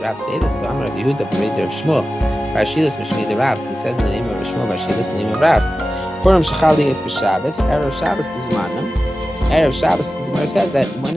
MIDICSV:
0, 0, Header, 1, 6, 480
1, 0, Start_track
1, 0, Tempo, 898204
1, 221, Time_signature, 4, 2, 24, 8
1, 4060, Tempo, 914634
1, 5914, End_track
2, 0, Start_track
2, 0, Title_t, "Grand piano"
2, 0, Program_c, 0, 0
2, 0, Note_on_c, 0, 75, 72
2, 0, Note_on_c, 0, 87, 105
2, 84, Note_off_c, 0, 75, 0
2, 103, Note_on_c, 0, 84, 82
2, 110, Note_on_c, 0, 72, 67
2, 113, Note_off_c, 0, 87, 0
2, 214, Note_off_c, 0, 84, 0
2, 218, Note_off_c, 0, 72, 0
2, 223, Note_on_c, 0, 85, 76
2, 228, Note_on_c, 0, 73, 56
2, 1159, Note_off_c, 0, 85, 0
2, 1162, Note_off_c, 0, 73, 0
2, 2855, Note_on_c, 0, 87, 99
2, 2864, Note_on_c, 0, 75, 72
2, 2971, Note_off_c, 0, 75, 0
2, 2978, Note_on_c, 0, 90, 99
2, 2979, Note_off_c, 0, 87, 0
2, 2986, Note_on_c, 0, 78, 72
2, 3093, Note_off_c, 0, 78, 0
2, 3098, Note_on_c, 0, 89, 92
2, 3100, Note_off_c, 0, 90, 0
2, 3106, Note_on_c, 0, 77, 73
2, 3441, Note_off_c, 0, 77, 0
2, 3461, Note_on_c, 0, 87, 93
2, 3469, Note_off_c, 0, 89, 0
2, 3471, Note_on_c, 0, 75, 63
2, 3805, Note_off_c, 0, 75, 0
2, 3826, Note_on_c, 0, 89, 94
2, 3832, Note_off_c, 0, 87, 0
2, 3833, Note_on_c, 0, 77, 78
2, 4279, Note_off_c, 0, 89, 0
2, 4283, Note_off_c, 0, 77, 0
2, 4303, Note_on_c, 0, 93, 116
2, 4308, Note_on_c, 0, 81, 75
2, 5722, Note_off_c, 0, 93, 0
2, 5725, Note_off_c, 0, 81, 0
2, 5914, End_track
3, 0, Start_track
3, 0, Title_t, "Violin section"
3, 0, Program_c, 1, 48
3, 0, Note_on_c, 1, 70, 93
3, 0, Note_on_c, 1, 82, 88
3, 204, Note_off_c, 1, 70, 0
3, 204, Note_off_c, 1, 82, 0
3, 222, Note_on_c, 1, 80, 102
3, 224, Note_on_c, 1, 68, 91
3, 2115, Note_off_c, 1, 80, 0
3, 2117, Note_off_c, 1, 68, 0
3, 2134, Note_on_c, 1, 66, 88
3, 2135, Note_on_c, 1, 78, 112
3, 3075, Note_off_c, 1, 66, 0
3, 3075, Note_off_c, 1, 78, 0
3, 3098, Note_on_c, 1, 70, 102
3, 3098, Note_on_c, 1, 82, 108
3, 4043, Note_off_c, 1, 70, 0
3, 4043, Note_off_c, 1, 82, 0
3, 4062, Note_on_c, 1, 84, 94
3, 4063, Note_on_c, 1, 72, 91
3, 5914, Note_off_c, 1, 72, 0
3, 5914, Note_off_c, 1, 84, 0
3, 5914, End_track
4, 0, Start_track
4, 0, Title_t, "Felt piano"
4, 0, Program_c, 2, 0
4, 0, Control_c, 2, 64, 127
4, 0, Note_on_c, 2, 32, 81
4, 0, Note_on_c, 2, 44, 75
4, 0, Note_on_c, 2, 56, 70
4, 0, Note_on_c, 2, 58, 68
4, 0, Note_on_c, 2, 63, 62
4, 0, Note_on_c, 2, 66, 76
4, 0, Note_on_c, 2, 70, 77
4, 194, Note_off_c, 2, 56, 0
4, 195, Note_off_c, 2, 58, 0
4, 197, Note_off_c, 2, 63, 0
4, 199, Note_off_c, 2, 66, 0
4, 200, Note_off_c, 2, 32, 0
4, 200, Note_off_c, 2, 44, 0
4, 219, Note_on_c, 2, 56, 96
4, 221, Note_on_c, 2, 61, 88
4, 224, Note_on_c, 2, 32, 74
4, 224, Note_on_c, 2, 44, 72
4, 226, Note_on_c, 2, 65, 91
4, 229, Control_c, 2, 64, 0
4, 229, Note_on_c, 2, 73, 117
4, 234, Note_off_c, 2, 70, 0
4, 307, Control_c, 2, 64, 127
4, 676, Note_off_c, 2, 56, 0
4, 678, Note_off_c, 2, 61, 0
4, 680, Note_off_c, 2, 65, 0
4, 682, Note_off_c, 2, 73, 0
4, 698, Note_on_c, 2, 56, 80
4, 702, Note_on_c, 2, 61, 75
4, 703, Note_on_c, 2, 65, 76
4, 705, Note_on_c, 2, 73, 97
4, 1154, Note_off_c, 2, 56, 0
4, 1156, Note_off_c, 2, 61, 0
4, 1157, Note_off_c, 2, 65, 0
4, 1158, Note_off_c, 2, 73, 0
4, 1176, Note_on_c, 2, 56, 86
4, 1180, Note_on_c, 2, 61, 73
4, 1184, Note_on_c, 2, 65, 80
4, 1186, Note_on_c, 2, 73, 100
4, 1632, Note_off_c, 2, 56, 0
4, 1634, Note_off_c, 2, 61, 0
4, 1636, Note_off_c, 2, 65, 0
4, 1637, Note_off_c, 2, 73, 0
4, 1653, Note_on_c, 2, 56, 84
4, 1657, Note_on_c, 2, 61, 81
4, 1661, Note_on_c, 2, 65, 78
4, 1664, Note_on_c, 2, 72, 99
4, 2110, Note_off_c, 2, 56, 0
4, 2112, Note_off_c, 2, 61, 0
4, 2114, Note_off_c, 2, 65, 0
4, 2115, Note_off_c, 2, 72, 0
4, 2116, Note_off_c, 2, 44, 0
4, 2117, Note_off_c, 2, 32, 0
4, 2128, Note_on_c, 2, 58, 126
4, 2130, Note_on_c, 2, 61, 127
4, 2132, Note_on_c, 2, 30, 83
4, 2132, Note_on_c, 2, 42, 88
4, 2133, Note_on_c, 2, 66, 126
4, 2137, Note_on_c, 2, 73, 127
4, 2143, Control_c, 2, 64, 0
4, 2243, Control_c, 2, 64, 127
4, 2586, Note_off_c, 2, 58, 0
4, 2587, Note_off_c, 2, 61, 0
4, 2589, Note_off_c, 2, 66, 0
4, 2591, Note_off_c, 2, 73, 0
4, 2606, Note_on_c, 2, 58, 93
4, 2610, Note_on_c, 2, 61, 88
4, 2613, Note_on_c, 2, 66, 88
4, 2616, Note_on_c, 2, 73, 121
4, 3067, Note_off_c, 2, 58, 0
4, 3069, Note_off_c, 2, 61, 0
4, 3070, Note_off_c, 2, 66, 0
4, 3072, Note_off_c, 2, 73, 0
4, 3086, Note_on_c, 2, 58, 67
4, 3089, Note_on_c, 2, 61, 65
4, 3092, Note_on_c, 2, 66, 66
4, 3097, Note_on_c, 2, 72, 81
4, 3549, Note_off_c, 2, 58, 0
4, 3551, Note_off_c, 2, 61, 0
4, 3552, Note_off_c, 2, 66, 0
4, 3555, Note_off_c, 2, 72, 0
4, 3570, Note_on_c, 2, 58, 76
4, 3571, Note_on_c, 2, 61, 65
4, 3574, Note_on_c, 2, 66, 69
4, 3579, Note_on_c, 2, 73, 82
4, 4033, Note_off_c, 2, 58, 0
4, 4033, Note_off_c, 2, 61, 0
4, 4035, Note_off_c, 2, 66, 0
4, 4037, Note_off_c, 2, 30, 0
4, 4037, Note_off_c, 2, 42, 0
4, 4037, Note_off_c, 2, 73, 0
4, 4051, Note_on_c, 2, 57, 114
4, 4055, Note_on_c, 2, 29, 74
4, 4055, Note_on_c, 2, 60, 86
4, 4057, Note_on_c, 2, 41, 69
4, 4057, Note_on_c, 2, 65, 90
4, 4061, Note_on_c, 2, 72, 127
4, 4067, Control_c, 2, 64, 0
4, 4171, Control_c, 2, 64, 127
4, 4506, Note_off_c, 2, 57, 0
4, 4508, Note_off_c, 2, 60, 0
4, 4509, Note_off_c, 2, 65, 0
4, 4511, Note_off_c, 2, 72, 0
4, 4531, Note_on_c, 2, 57, 80
4, 4533, Note_on_c, 2, 60, 76
4, 4535, Note_on_c, 2, 65, 72
4, 4538, Note_on_c, 2, 72, 92
4, 4988, Note_off_c, 2, 57, 0
4, 4989, Note_off_c, 2, 60, 0
4, 4990, Note_off_c, 2, 65, 0
4, 4992, Note_off_c, 2, 72, 0
4, 5010, Note_on_c, 2, 57, 82
4, 5012, Note_on_c, 2, 60, 66
4, 5015, Note_on_c, 2, 65, 73
4, 5017, Note_on_c, 2, 72, 91
4, 5472, Note_off_c, 2, 57, 0
4, 5473, Note_off_c, 2, 60, 0
4, 5474, Note_off_c, 2, 65, 0
4, 5475, Note_off_c, 2, 72, 0
4, 5494, Note_on_c, 2, 72, 78
4, 5497, Note_on_c, 2, 57, 77
4, 5499, Note_on_c, 2, 60, 72
4, 5502, Note_on_c, 2, 65, 67
4, 5505, Note_on_c, 2, 75, 84
4, 5914, Note_off_c, 2, 29, 0
4, 5914, Note_off_c, 2, 41, 0
4, 5914, Note_off_c, 2, 57, 0
4, 5914, Note_off_c, 2, 60, 0
4, 5914, Note_off_c, 2, 65, 0
4, 5914, Note_off_c, 2, 72, 0
4, 5914, Note_off_c, 2, 75, 0
4, 5914, End_track
5, 0, Start_track
5, 0, Title_t, "String section"
5, 0, Program_c, 3, 48
5, 0, Note_on_c, 3, 44, 73
5, 0, Note_on_c, 3, 56, 59
5, 0, Note_on_c, 3, 63, 64
5, 0, Note_on_c, 3, 70, 82
5, 201, Note_off_c, 3, 63, 0
5, 202, Note_off_c, 3, 70, 0
5, 203, Note_off_c, 3, 44, 0
5, 216, Note_on_c, 3, 61, 70
5, 217, Note_on_c, 3, 44, 70
5, 218, Note_on_c, 3, 65, 85
5, 2115, Note_off_c, 3, 44, 0
5, 2115, Note_off_c, 3, 56, 0
5, 2115, Note_off_c, 3, 65, 0
5, 2137, Note_on_c, 3, 42, 82
5, 2138, Note_on_c, 3, 54, 75
5, 2138, Note_on_c, 3, 70, 89
5, 4036, Note_off_c, 3, 61, 0
5, 4042, Note_off_c, 3, 42, 0
5, 4042, Note_off_c, 3, 54, 0
5, 4042, Note_off_c, 3, 70, 0
5, 4060, Note_on_c, 3, 41, 82
5, 4061, Note_on_c, 3, 53, 75
5, 4062, Note_on_c, 3, 60, 66
5, 4062, Note_on_c, 3, 69, 82
5, 5914, Note_off_c, 3, 41, 0
5, 5914, Note_off_c, 3, 53, 0
5, 5914, Note_off_c, 3, 60, 0
5, 5914, Note_off_c, 3, 69, 0
5, 5914, End_track
6, 0, Start_track
6, 0, Title_t, "Drums"
6, 222, Note_on_c, 9, 36, 106
6, 223, Note_on_c, 9, 51, 77
6, 275, Note_off_c, 9, 36, 0
6, 277, Note_off_c, 9, 51, 0
6, 342, Note_on_c, 9, 51, 46
6, 396, Note_off_c, 9, 51, 0
6, 464, Note_on_c, 9, 51, 63
6, 517, Note_off_c, 9, 51, 0
6, 703, Note_on_c, 9, 51, 76
6, 711, Note_on_c, 9, 38, 126
6, 757, Note_off_c, 9, 51, 0
6, 764, Note_off_c, 9, 38, 0
6, 944, Note_on_c, 9, 51, 64
6, 997, Note_off_c, 9, 51, 0
6, 1181, Note_on_c, 9, 36, 106
6, 1181, Note_on_c, 9, 51, 70
6, 1235, Note_off_c, 9, 36, 0
6, 1235, Note_off_c, 9, 51, 0
6, 1420, Note_on_c, 9, 51, 56
6, 1474, Note_off_c, 9, 51, 0
6, 1538, Note_on_c, 9, 51, 48
6, 1591, Note_off_c, 9, 51, 0
6, 1658, Note_on_c, 9, 51, 87
6, 1664, Note_on_c, 9, 38, 127
6, 1712, Note_off_c, 9, 51, 0
6, 1718, Note_off_c, 9, 38, 0
6, 1900, Note_on_c, 9, 51, 56
6, 1954, Note_off_c, 9, 51, 0
6, 2137, Note_on_c, 9, 36, 102
6, 2137, Note_on_c, 9, 51, 72
6, 2140, Note_on_c, 9, 54, 66
6, 2190, Note_off_c, 9, 36, 0
6, 2190, Note_off_c, 9, 51, 0
6, 2193, Note_off_c, 9, 54, 0
6, 2376, Note_on_c, 9, 51, 67
6, 2376, Note_on_c, 9, 54, 61
6, 2429, Note_off_c, 9, 51, 0
6, 2430, Note_off_c, 9, 54, 0
6, 2493, Note_on_c, 9, 54, 33
6, 2547, Note_off_c, 9, 54, 0
6, 2613, Note_on_c, 9, 51, 66
6, 2613, Note_on_c, 9, 54, 78
6, 2620, Note_on_c, 9, 38, 127
6, 2666, Note_off_c, 9, 51, 0
6, 2666, Note_off_c, 9, 54, 0
6, 2674, Note_off_c, 9, 38, 0
6, 2849, Note_on_c, 9, 54, 58
6, 2855, Note_on_c, 9, 51, 55
6, 2902, Note_off_c, 9, 54, 0
6, 2908, Note_off_c, 9, 51, 0
6, 2972, Note_on_c, 9, 36, 85
6, 2976, Note_on_c, 9, 54, 39
6, 2980, Note_on_c, 9, 38, 35
6, 3026, Note_off_c, 9, 36, 0
6, 3029, Note_off_c, 9, 54, 0
6, 3034, Note_off_c, 9, 38, 0
6, 3092, Note_on_c, 9, 54, 54
6, 3096, Note_on_c, 9, 51, 73
6, 3145, Note_off_c, 9, 54, 0
6, 3149, Note_off_c, 9, 51, 0
6, 3209, Note_on_c, 9, 54, 31
6, 3263, Note_off_c, 9, 54, 0
6, 3330, Note_on_c, 9, 54, 53
6, 3336, Note_on_c, 9, 36, 94
6, 3336, Note_on_c, 9, 51, 55
6, 3384, Note_off_c, 9, 54, 0
6, 3389, Note_off_c, 9, 51, 0
6, 3390, Note_off_c, 9, 36, 0
6, 3452, Note_on_c, 9, 54, 35
6, 3456, Note_on_c, 9, 51, 47
6, 3505, Note_off_c, 9, 54, 0
6, 3510, Note_off_c, 9, 51, 0
6, 3573, Note_on_c, 9, 54, 103
6, 3579, Note_on_c, 9, 51, 85
6, 3585, Note_on_c, 9, 38, 127
6, 3626, Note_off_c, 9, 54, 0
6, 3632, Note_off_c, 9, 51, 0
6, 3638, Note_off_c, 9, 38, 0
6, 3817, Note_on_c, 9, 54, 43
6, 3821, Note_on_c, 9, 51, 57
6, 3870, Note_off_c, 9, 54, 0
6, 3875, Note_off_c, 9, 51, 0
6, 4060, Note_on_c, 9, 54, 63
6, 4061, Note_on_c, 9, 36, 98
6, 4061, Note_on_c, 9, 51, 69
6, 4113, Note_off_c, 9, 51, 0
6, 4113, Note_off_c, 9, 54, 0
6, 4114, Note_off_c, 9, 36, 0
6, 4179, Note_on_c, 9, 51, 42
6, 4232, Note_off_c, 9, 51, 0
6, 4295, Note_on_c, 9, 54, 68
6, 4299, Note_on_c, 9, 51, 61
6, 4348, Note_off_c, 9, 54, 0
6, 4351, Note_off_c, 9, 51, 0
6, 4412, Note_on_c, 9, 54, 32
6, 4464, Note_off_c, 9, 54, 0
6, 4532, Note_on_c, 9, 54, 82
6, 4536, Note_on_c, 9, 51, 74
6, 4544, Note_on_c, 9, 38, 127
6, 4585, Note_off_c, 9, 54, 0
6, 4589, Note_off_c, 9, 51, 0
6, 4596, Note_off_c, 9, 38, 0
6, 4767, Note_on_c, 9, 54, 56
6, 4774, Note_on_c, 9, 36, 89
6, 4775, Note_on_c, 9, 51, 66
6, 4819, Note_off_c, 9, 54, 0
6, 4826, Note_off_c, 9, 36, 0
6, 4828, Note_off_c, 9, 51, 0
6, 4893, Note_on_c, 9, 54, 40
6, 4901, Note_on_c, 9, 38, 32
6, 4945, Note_off_c, 9, 54, 0
6, 4954, Note_off_c, 9, 38, 0
6, 5012, Note_on_c, 9, 54, 52
6, 5016, Note_on_c, 9, 36, 89
6, 5022, Note_on_c, 9, 38, 59
6, 5064, Note_off_c, 9, 54, 0
6, 5069, Note_off_c, 9, 36, 0
6, 5075, Note_off_c, 9, 38, 0
6, 5132, Note_on_c, 9, 54, 28
6, 5184, Note_off_c, 9, 54, 0
6, 5254, Note_on_c, 9, 54, 54
6, 5264, Note_on_c, 9, 38, 73
6, 5307, Note_off_c, 9, 54, 0
6, 5316, Note_off_c, 9, 38, 0
6, 5377, Note_on_c, 9, 54, 32
6, 5429, Note_off_c, 9, 54, 0
6, 5499, Note_on_c, 9, 54, 105
6, 5505, Note_on_c, 9, 38, 106
6, 5551, Note_off_c, 9, 54, 0
6, 5558, Note_off_c, 9, 38, 0
6, 5626, Note_on_c, 9, 38, 82
6, 5679, Note_off_c, 9, 38, 0
6, 5744, Note_on_c, 9, 54, 50
6, 5749, Note_on_c, 9, 38, 102
6, 5796, Note_off_c, 9, 54, 0
6, 5801, Note_off_c, 9, 38, 0
6, 5870, Note_on_c, 9, 38, 109
6, 5914, Note_off_c, 9, 38, 0
6, 5914, End_track
0, 0, End_of_file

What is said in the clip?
Rav say this? Rav Yehuda, of Shmuel. Barshilas Mishmei the Rav. He says in the name of Shmuel, Barshilas, the name of Rav. Purim Shechali is B'Shabbos. Erev Shabbos is Manam. Erev Shabbos where it says that when